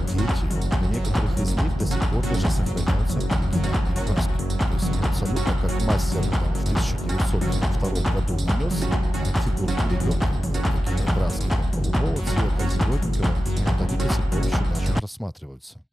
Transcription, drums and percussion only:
0.07 open hi-hat
0.18 closed hi-hat, tambourine
0.29 kick, clap, closed hi-hat, tambourine
0.40 tambourine
0.51 mid tom, open hi-hat
0.62 closed hi-hat, tambourine
0.72 kick, clap, closed hi-hat, tambourine
0.83 tambourine
0.94 open hi-hat
1.05 closed hi-hat, tambourine
1.15 kick, clap, closed hi-hat, mid tom, tambourine
1.26 tambourine
1.37 open hi-hat
1.48 closed hi-hat, tambourine
1.59 kick, clap, closed hi-hat, tambourine
1.69 tambourine
1.80 mid tom, open hi-hat
1.91 closed hi-hat, tambourine
2.02 kick, clap, closed hi-hat, tambourine
2.13 tambourine
2.23 open hi-hat
2.34 closed hi-hat, tambourine
2.45 kick, clap, closed hi-hat, mid tom, tambourine
2.56 open hi-hat, tambourine
2.66 open hi-hat
2.77 closed hi-hat, tambourine
2.88 kick, clap, closed hi-hat, tambourine
2.99 tambourine
3.10 mid tom, open hi-hat
3.20 closed hi-hat, tambourine
3.31 kick, clap, closed hi-hat, tambourine
3.42 tambourine
3.53 mid tom, open hi-hat
3.64 closed hi-hat, tambourine
3.74 kick, clap, closed hi-hat, tambourine
3.85 tambourine
3.96 open hi-hat
4.07 closed hi-hat, tambourine
4.17 kick, clap, closed hi-hat, mid tom, tambourine
4.28 tambourine
4.39 open hi-hat
4.50 closed hi-hat, tambourine
4.61 kick, clap, closed hi-hat, tambourine
4.71 tambourine
4.82 mid tom, open hi-hat
4.93 closed hi-hat, tambourine
5.04 kick, clap, closed hi-hat, tambourine
5.15 tambourine
5.25 open hi-hat
5.36 closed hi-hat, tambourine
5.47 kick, clap, closed hi-hat, mid tom, tambourine
5.58 tambourine
5.69 open hi-hat
5.80 closed hi-hat, tambourine
5.90 kick, clap, closed hi-hat, tambourine
6.01 open hi-hat, tambourine
6.12 mid tom, open hi-hat
6.23 closed hi-hat, tambourine
6.33 kick, clap, closed hi-hat, tambourine
6.44 tambourine
6.55 open hi-hat
6.66 closed hi-hat, tambourine
6.77 kick, clap, closed hi-hat, mid tom, tambourine
6.87 tambourine
6.98 open hi-hat
7.09 closed hi-hat, tambourine
7.20 kick, clap, closed hi-hat, tambourine
7.31 tambourine
7.41 mid tom, open hi-hat
7.52 closed hi-hat, tambourine
7.63 kick, clap, closed hi-hat, tambourine
7.74 tambourine
7.84 open hi-hat
7.95 closed hi-hat, tambourine
8.06 kick, clap, closed hi-hat, mid tom, tambourine
8.17 tambourine
8.28 open hi-hat
8.38 closed hi-hat, tambourine
8.49 kick, clap, closed hi-hat, tambourine
8.60 tambourine
8.71 mid tom, open hi-hat
8.82 closed hi-hat, tambourine
8.92 kick, clap, closed hi-hat, tambourine
9.03 tambourine
9.14 open hi-hat
9.25 closed hi-hat, tambourine
9.35 kick, clap, closed hi-hat, mid tom, tambourine
9.46 open hi-hat, tambourine
9.57 open hi-hat
9.68 closed hi-hat, tambourine
9.79 kick, clap, closed hi-hat, tambourine
9.90 tambourine
10.00 mid tom, open hi-hat
10.11 closed hi-hat, tambourine
10.22 kick, clap, closed hi-hat, tambourine
10.33 tambourine
10.43 mid tom, open hi-hat
10.54 closed hi-hat, tambourine
10.65 kick, clap, closed hi-hat, tambourine
10.76 tambourine
10.87 open hi-hat
10.97 closed hi-hat, tambourine
11.08 kick, clap, closed hi-hat, mid tom, tambourine
11.19 tambourine
11.30 open hi-hat
11.41 closed hi-hat, tambourine
11.51 kick, clap, closed hi-hat, tambourine
11.62 tambourine
11.73 mid tom, open hi-hat
11.84 closed hi-hat, tambourine
11.95 kick, clap, closed hi-hat, tambourine
12.06 tambourine
12.16 open hi-hat
12.27 closed hi-hat, tambourine
12.38 kick, clap, closed hi-hat, mid tom, tambourine
12.49 tambourine
12.59 open hi-hat
12.70 closed hi-hat, tambourine
12.81 kick, clap, closed hi-hat, tambourine
12.92 open hi-hat, tambourine
13.02 mid tom, open hi-hat
13.13 closed hi-hat, tambourine
13.24 kick, clap, closed hi-hat, tambourine
13.35 tambourine
13.46 open hi-hat
13.57 closed hi-hat, tambourine
13.67 kick, clap, closed hi-hat, mid tom, tambourine
13.78 tambourine
13.89 open hi-hat
14.00 closed hi-hat, tambourine
14.10 kick, clap, closed hi-hat, tambourine
14.21 tambourine
14.32 mid tom, open hi-hat
14.43 closed hi-hat, tambourine
14.54 kick, clap, closed hi-hat, tambourine
14.64 tambourine
14.75 open hi-hat
14.86 closed hi-hat, tambourine
14.97 kick, clap, closed hi-hat, mid tom, tambourine

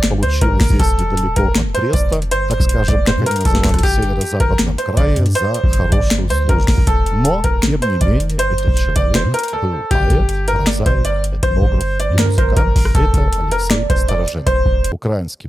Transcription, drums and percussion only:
0.03 finger snap, snare, closed hi-hat
0.23 closed hi-hat
0.41 kick, closed hi-hat
0.60 finger snap, kick, snare, open hi-hat
0.70 kick
0.79 kick, closed hi-hat
0.99 closed hi-hat
1.17 closed hi-hat
1.36 kick, closed hi-hat
1.55 finger snap, snare, closed hi-hat
1.75 closed hi-hat
1.93 kick, closed hi-hat
2.12 closed hi-hat
2.22 closed hi-hat
2.31 closed hi-hat
2.51 closed hi-hat
2.60 kick
2.69 closed hi-hat
2.88 kick, closed hi-hat
3.06 finger snap, snare, closed hi-hat
3.26 closed hi-hat
3.31 closed hi-hat
3.36 closed hi-hat
3.41 closed hi-hat
3.45 kick, closed hi-hat
3.55 snare
3.64 finger snap, kick, snare, closed hi-hat, open hi-hat
3.69 closed hi-hat
3.74 kick, cross-stick, closed hi-hat
3.79 closed hi-hat
3.83 kick, closed hi-hat
4.02 closed hi-hat
4.21 closed hi-hat
4.40 kick, closed hi-hat
4.58 finger snap, snare, closed hi-hat
4.78 closed hi-hat
4.97 kick, closed hi-hat
5.16 closed hi-hat
5.26 closed hi-hat
5.35 closed hi-hat
5.54 closed hi-hat
5.64 kick
5.73 closed hi-hat
5.92 kick, closed hi-hat
6.10 finger snap, snare, closed hi-hat
6.30 closed hi-hat
6.49 kick, closed hi-hat
6.67 finger snap, kick, snare, open hi-hat
6.78 kick
6.87 kick, closed hi-hat
7.06 closed hi-hat
7.25 closed hi-hat
7.44 kick, closed hi-hat
7.62 finger snap, snare, closed hi-hat
7.82 closed hi-hat
8.01 kick, closed hi-hat
8.20 closed hi-hat
8.30 closed hi-hat
8.39 closed hi-hat
8.58 closed hi-hat
8.67 kick
8.77 closed hi-hat
8.96 kick, closed hi-hat
9.14 finger snap, snare, closed hi-hat
9.34 closed hi-hat
9.39 closed hi-hat
9.43 closed hi-hat
9.48 closed hi-hat
9.91 kick, closed hi-hat
10.10 kick, closed hi-hat
10.29 closed hi-hat
10.48 closed hi-hat
10.66 finger snap, snare, closed hi-hat
10.86 kick, closed hi-hat
11.05 closed hi-hat
11.24 closed hi-hat
11.43 kick, closed hi-hat
11.62 kick
11.81 closed hi-hat
12.00 closed hi-hat
12.18 finger snap, snare, closed hi-hat
12.38 kick, closed hi-hat
12.57 kick, closed hi-hat
12.76 kick, open hi-hat
12.85 cross-stick
12.95 kick, closed hi-hat
13.14 kick, closed hi-hat
13.33 closed hi-hat
13.51 closed hi-hat
13.70 finger snap, snare, closed hi-hat
13.90 kick, closed hi-hat
14.08 closed hi-hat
14.28 closed hi-hat
14.47 kick, closed hi-hat
14.66 kick
14.84 closed hi-hat

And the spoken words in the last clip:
получил здесь недалеко от Бреста, так скажем, как они называли, в северо-западном крае за хорошую службу. Но, тем не менее, этот человек был поэт, прозаик, этнограф и музыкант. Это Алексей Староженко украинский